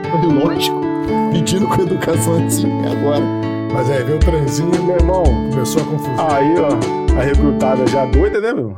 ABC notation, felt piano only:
X:1
M:4/4
L:1/16
Q:"Swing 16ths" 1/4=115
K:D
V:1 name="Felt piano"
z2 D E F2 E2 A,6 z2 | z2 C D C4 E6 z2 | z2 D E F2 E2 A,6 z2 | z2 D E F2 E2 A,6 z2 |]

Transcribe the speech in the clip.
Eu falei, lógico. Pedindo com educação assim, é agora. Mas aí veio o trenzinho, Meu irmão, começou a confusão. aí, ó, a recrutada já doida, né, meu?